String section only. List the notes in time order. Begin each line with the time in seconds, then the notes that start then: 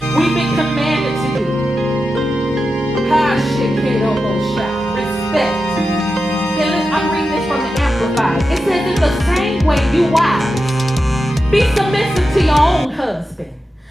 Already playing: A#4 G5 C6 D#6
1.37 A#4 A#5
4.57 F3 G4 F5 D#6
7.77 A#4 G#5 C6
10.56 A#4 G5 C6 D#6
12.16 A#5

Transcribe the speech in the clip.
We've been commanded to do. Ha Shekado Respect. And I'm reading this from the Amplified. It says, In the same way, you wives, be submissive to your own husband